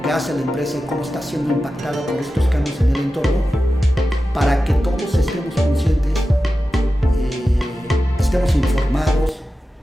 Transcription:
<<
  \new Staff \with { instrumentName = "Marimba" } { \time 4/4 \key g \dorian \tempo 4 = 103 r1 | r8. bes'8 r16 c''8 a'16 r8 c''16 r4 | r8. c''8 r16 d''8 bes'16 r8 d''16 r4 | r1 | }
  \new Staff \with { instrumentName = "Steel-string acoustic guitar" } { \time 4/4 \key g \dorian r2. <bes g'>16 <c' a'>16 <d' bes'>16 <e' c''>16~ | <e' c''>16 r2. r8. | r1 | r1 | }
  \new Staff \with { instrumentName = "Synth stab" } { \time 4/4 \key g \dorian <c' d' f' bes'>8. <c' d' f' bes'>8. <c' d' f' bes'>8 r8 <c' d' f' bes'>16 r8. <c' d' f' bes'>16 r16 | <c' e' g' a'>4 r8 <c' e' g' a'>16 r16 <c' e' g' a'>8. <c' e' g' a'>16 r8 <c' e' g' a'>16 r16 | <bes d' g' a'>8. <bes d' g' a'>8. <bes d' g' a'>8 r8 <bes d' g' a'>16 r8. <bes d' g' a'>16 r16 | <a c' f' a'>4 r8 <a c' f' a'>16 r16 <a c' f' a'>8. <a c' f' a'>16 r8 <a c' f' a'>16 r16 | }
  \new Staff \with { instrumentName = "String section" } { \time 4/4 \key g \dorian << { <f bes>1 | <g g'>1~ | <g g'>1 | <f a'>1 | } \\ { <c d' f'>1 | <e c'>1 | <d bes>1 | <c f'>1 | } >> }
  \new Staff \with { instrumentName = "808-style bass" } { \clef bass \time 4/4 \key g \dorian r1 | c,8 r16 bes,,16 r8 g,,8 c,8. bes,,8. a,,8 | g,,8 r16 g,,16 r8 d,8 g,,8. a,,8. g,,8 | f,,8 r16 e,,16 r8 c,8 f,,8. g,,8. f,,8 | }
  \new DrumStaff \with { instrumentName = "Drums" } \drummode { \time 4/4 r4 r4 r4 r4 | bd8 hh16 bd16 ss8 <hh ss>8 bd8 <hh bd>16 ss16 ss8 hh8 | bd8 hh16 bd16 ss8 hh8 bd8 hh16 bd16 ss8 <hh ss>8 | bd8 hh16 bd16 ss8 <hh ss>8 bd8 <hh bd>16 ss16 ss8 hh8 | }
>>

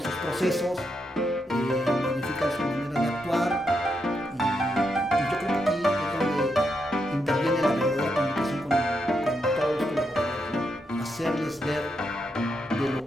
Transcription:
<<
  \new Staff \with { instrumentName = "Honky-tonk piano" } { \time 2/4 \key f \major \tempo 4 = 83 <f' c'' f''>4. r8 | \key bes \major bes'16 c''16 d''16 c''8 d''8. | f''8. g''16 f''16 g''8. | a''16 g''16 f''16 g''16 f''8. ees''16 |
d''8 b'16 c''16 d''4 | bes'16 c''16 d''16 c''8 d''8. | f''8. ees''16 c''16 d''8 ees''16 | d''2~ |
d''4 r4 | }
  \new Staff \with { instrumentName = "Honky-tonk piano" } { \clef bass \time 2/4 \key f \major f,8 <f a c'>8 c,8 <f a c'>8 | \key bes \major bes,8 <f bes d'>8 f,8 <f bes d'>8 | bes,8 <f bes d'>8 f,8 <f bes d'>8 | g,8 <g b d'>8 d,8 <g b d'>8 |
g,8 <g b d'>8 d,8 <g b d'>8 | c8 <g bes e'>8 g,8 <g bes e'>8 | f,8 <f a ees'>8 c,8 <f a ees'>8 | f,8 <f bes d'>8 bes,8 <f bes d'>8 |
f,8 <g,, g,>8 <bes,, bes,>8 <a,, a,>8 | }
>>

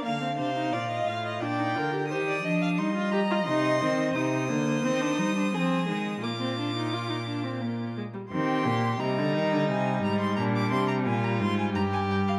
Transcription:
<<
  \new Staff \with { instrumentName = "Violin" } { \time 3/4 \key c \minor \tempo 4 = 87 f''2 g''4 | ees'''4 c'''8 bes''8 c'''4 | \key bes \mixolydian ees'''2. | d'''2~ d'''8 r8 |
c'''4 bes''4 aes''8 bes''16 c'''16 | bes''16 d'''16 c'''16 bes''16 aes''16 bes''16 c'''16 aes''16 bes''16 aes''16 g''16 f''16 | }
  \new Staff \with { instrumentName = "Violin" } { \time 3/4 \key c \minor f''8 c''8 d''16 ees''16 f''16 ees''16 d''8 bes'8 | c''16 d''16 ees''16 f''16 ees''2 | \key bes \mixolydian c''2 aes'4 | f'2~ f'8 r8 |
g'4 ees'2 | d'4 f'4 g'4 | }
  \new Staff \with { instrumentName = "Viola" } { \time 3/4 \key c \minor bes16 c'16 d'16 ees'16 f'4 d'16 ees'16 f'16 g'16 | g'8 d'8 ees'16 f'16 g'16 f'16 ees'8 c'8 | \key bes \mixolydian ees'8 bes8 c'16 d'16 ees'16 d'16 c'8 aes8 | bes16 c'16 d'16 ees'16 f'16 ees'16 d'16 c'16 bes8 aes16 g16 |
c'8 bes8 g2~ | g2. | }
  \new Staff \with { instrumentName = "Cello" } { \clef bass \time 3/4 \key c \minor d8 c8 bes,8 a,8 bes,8 d8 | ees8 f8 g4 c8 ees8 | \key bes \mixolydian c8 d8 ees8 g8 f8 ees8 | bes,2~ bes,8 r8 |
ees8 bes,8 c16 d16 ees16 d16 c8 aes,8 | bes,8 c8 bes,8 aes,8 g,4 | }
>>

